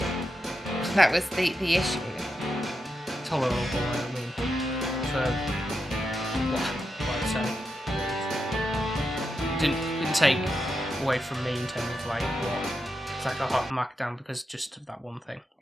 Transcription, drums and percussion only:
0.00 kick loud
0.00 snare loud
0.00 ride medium
0.22 ride medium
0.44 snare loud
0.44 ride medium
0.44 tambourine loud
0.66 ride medium
0.88 snare loud
0.88 ride medium
1.09 ride medium
1.31 snare loud
1.31 ride medium
1.31 tambourine medium
1.53 ride medium
1.75 kick loud
1.75 snare loud
1.75 ride medium
1.97 ride medium
2.18 snare medium
2.18 ride medium
2.18 tambourine loud
2.41 ride medium
2.63 snare loud
2.63 ride medium
2.85 ride medium
3.07 snare loud
3.07 ride loud
3.07 tambourine medium
3.29 snare medium
3.40 snare medium
3.50 kick loud
3.50 crash loud
3.50 tambourine soft
3.62 tambourine soft
3.72 kick loud
3.72 ride medium
3.72 tambourine medium
3.93 snare loud
3.93 ride medium
3.93 tambourine loud
4.15 ride medium
4.15 tambourine medium
4.38 kick loud
4.38 ride loud
4.60 ride medium
4.71 tambourine soft
4.81 snare loud
4.81 ride loud
4.81 tambourine loud
5.03 kick medium
5.03 ride medium
5.03 tambourine medium
5.25 kick loud
5.25 ride loud
5.25 tambourine soft
5.38 tambourine soft
5.47 kick loud
5.47 ride medium
5.47 tambourine medium
5.69 snare loud
5.69 ride loud
5.69 tambourine loud
5.91 kick loud
5.91 ride medium
5.91 tambourine medium
6.13 ride loud
6.25 tambourine medium
6.35 kick loud
6.35 ride medium
6.46 tambourine soft
6.56 snare loud
6.56 ride loud
6.56 tambourine loud
6.79 ride medium
7.00 kick loud
7.00 tambourine soft
7.00 crash loud
7.13 tambourine soft
7.22 kick loud
7.22 ride medium
7.22 tambourine medium
7.43 snare loud
7.43 ride loud
7.43 tambourine loud
7.65 ride medium
7.65 tambourine medium
7.87 kick loud
7.87 ride loud
7.99 tambourine medium
8.09 ride medium
8.20 tambourine soft
8.30 snare loud
8.30 ride loud
8.30 tambourine loud
8.52 kick loud
8.52 ride medium
8.52 tambourine medium
8.74 kick loud
8.74 ride loud
8.74 tambourine soft
8.95 kick loud
8.95 ride medium
8.95 tambourine medium
9.17 snare loud
9.17 ride loud
9.17 tambourine loud
9.38 kick loud
9.38 ride medium
9.38 tambourine medium
9.60 kick loud
9.60 ride loud
9.60 tambourine soft
9.72 tambourine medium
9.82 ride medium
9.95 tambourine soft
10.04 snare medium
10.04 tambourine medium
10.25 mid tom loud
10.25 tambourine medium
10.35 floor tom medium
10.46 kick loud
10.46 crash loud
10.46 tambourine medium
10.68 ride medium
10.68 tambourine medium
10.90 snare loud
10.90 ride medium
10.90 tambourine loud
11.12 ride medium
11.34 ride medium
11.55 ride medium
11.55 tambourine medium
11.77 snare loud
11.77 ride medium
11.77 tambourine loud
11.99 ride medium
11.99 tambourine medium
12.20 kick loud
12.20 ride loud
12.20 tambourine medium
12.42 ride medium
12.42 tambourine medium
12.64 snare medium
12.64 ride medium
12.64 tambourine loud
12.86 ride medium
13.07 ride loud
13.28 ride medium
13.28 tambourine medium
13.50 snare loud
13.50 ride loud
13.50 tambourine medium

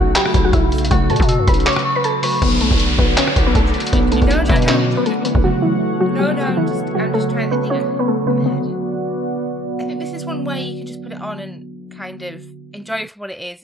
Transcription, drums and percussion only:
0.15 clap loud
0.15 closed hi-hat loud
0.26 cross-stick loud
0.34 kick loud
0.34 closed hi-hat medium
0.53 kick loud
0.53 closed hi-hat medium
0.72 closed hi-hat medium
0.78 closed hi-hat medium
0.85 closed hi-hat medium
0.91 kick loud
0.91 closed hi-hat medium
1.10 closed hi-hat medium
1.16 kick loud
1.16 closed hi-hat medium
1.22 closed hi-hat medium
1.29 closed hi-hat medium
1.48 kick loud
1.48 closed hi-hat medium
1.54 closed hi-hat medium
1.60 closed hi-hat medium
1.66 clap loud
1.66 closed hi-hat medium
1.73 cross-stick loud
1.73 closed hi-hat soft
1.79 closed hi-hat soft
2.04 closed hi-hat medium
2.23 open hi-hat loud
2.42 kick loud
2.42 closed hi-hat medium
2.42 crash medium
2.61 closed hi-hat medium
2.71 kick loud
2.80 closed hi-hat medium
2.99 kick loud
3.17 clap loud
3.17 closed hi-hat loud
3.27 cross-stick medium
3.36 kick loud
3.36 closed hi-hat medium
3.55 kick medium
3.55 closed hi-hat medium
3.74 closed hi-hat medium
3.80 closed hi-hat medium
3.87 closed hi-hat medium
3.93 kick loud
3.93 closed hi-hat medium
4.12 closed hi-hat medium
4.22 kick medium
4.22 closed hi-hat soft
4.31 closed hi-hat medium
4.49 kick loud
4.49 closed hi-hat medium
4.56 closed hi-hat medium
4.62 closed hi-hat medium
4.68 clap loud
4.68 closed hi-hat medium
5.06 closed hi-hat medium
5.25 closed hi-hat medium
5.35 kick loud

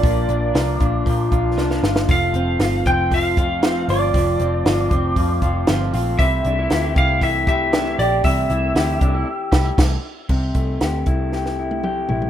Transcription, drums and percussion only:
0.03 kick loud
0.03 hi-hat pedal medium
0.03 open hi-hat medium
0.29 hi-hat pedal medium
0.29 open hi-hat medium
0.55 snare medium
0.55 hi-hat pedal medium
0.55 open hi-hat medium
0.80 kick loud
0.80 hi-hat pedal medium
0.80 open hi-hat medium
1.06 kick medium
1.06 hi-hat pedal medium
1.06 open hi-hat medium
1.32 kick medium
1.32 hi-hat pedal medium
1.32 open hi-hat medium
1.58 snare medium
1.71 snare medium
1.84 snare medium
1.96 snare medium
2.09 kick loud
2.09 hi-hat pedal medium
2.09 open hi-hat medium
2.34 hi-hat pedal medium
2.34 open hi-hat medium
2.60 snare medium
2.60 hi-hat pedal medium
2.60 open hi-hat medium
2.86 kick medium
2.86 hi-hat pedal medium
2.86 open hi-hat medium
3.11 kick medium
3.11 hi-hat pedal medium
3.11 open hi-hat medium
3.37 kick loud
3.37 hi-hat pedal medium
3.37 open hi-hat medium
3.63 snare loud
3.63 hi-hat pedal medium
3.63 open hi-hat medium
3.88 hi-hat pedal medium
3.88 open hi-hat medium
4.14 kick loud
4.14 hi-hat pedal medium
4.14 open hi-hat medium
4.39 hi-hat pedal medium
4.39 open hi-hat medium
4.66 snare loud
4.66 hi-hat pedal medium
4.66 open hi-hat medium
4.91 kick loud
4.91 hi-hat pedal medium
4.91 open hi-hat medium
5.16 kick medium
5.16 hi-hat pedal medium
5.16 open hi-hat medium
5.42 kick medium
5.42 hi-hat pedal medium
5.42 open hi-hat medium
5.67 snare loud
5.67 hi-hat pedal medium
5.67 open hi-hat loud
5.93 hi-hat pedal medium
5.93 open hi-hat medium
6.19 kick loud
6.19 hi-hat pedal medium
6.19 open hi-hat medium
6.45 hi-hat pedal medium
6.45 open hi-hat medium
6.70 snare medium
6.70 hi-hat pedal medium
6.70 open hi-hat medium
6.96 kick loud
6.96 hi-hat pedal medium
6.96 open hi-hat medium
7.21 kick medium
7.21 hi-hat pedal medium
7.21 open hi-hat medium
7.47 kick loud
7.47 hi-hat pedal medium
7.47 open hi-hat medium
7.73 snare loud
7.73 hi-hat pedal medium
7.73 open hi-hat medium
7.99 hi-hat pedal medium
7.99 open hi-hat medium
8.24 kick loud
8.24 hi-hat pedal medium
8.24 open hi-hat medium
8.50 hi-hat pedal medium
8.50 open hi-hat medium
8.76 snare medium
8.76 hi-hat pedal medium
8.76 open hi-hat medium
9.01 kick loud
9.01 hi-hat pedal medium
9.01 open hi-hat medium
9.52 kick loud
9.52 snare loud
9.52 crash medium
9.78 kick loud
9.78 snare loud
9.78 crash medium
10.29 kick loud
10.29 crash medium
10.55 kick medium
10.55 closed hi-hat medium
10.81 snare medium
10.81 closed hi-hat medium
11.06 kick loud
11.06 closed hi-hat medium
11.33 snare soft
11.46 snare soft
11.71 high tom medium
11.84 mid tom medium
12.09 floor tom medium
12.22 floor tom medium

